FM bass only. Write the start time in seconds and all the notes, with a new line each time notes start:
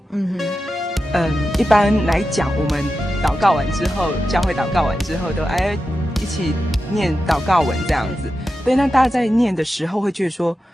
0.97 C#2
1.26 C#2
1.55 C#2
1.83 C#2
2.41 C#2
2.70 C#2
2.99 F#1
3.56 F#1
3.85 F#1
4.14 F#1
4.72 F#1
5.00 F#1
5.29 F#1
5.58 D#2
5.87 D#2
6.16 D#2
6.45 D#2
7.03 D#2
7.31 D#2
7.60 D#2
7.89 C#2
8.18 C#2
8.47 C#2
8.76 C#2
9.33 C#2
9.62 C#2
9.91 C#2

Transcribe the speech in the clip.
嗯哼，嗯，一般来讲，我们祷告完之后，教会祷告完之后都哎一起念祷告文这样子，对。那大家在念的时候会觉得说。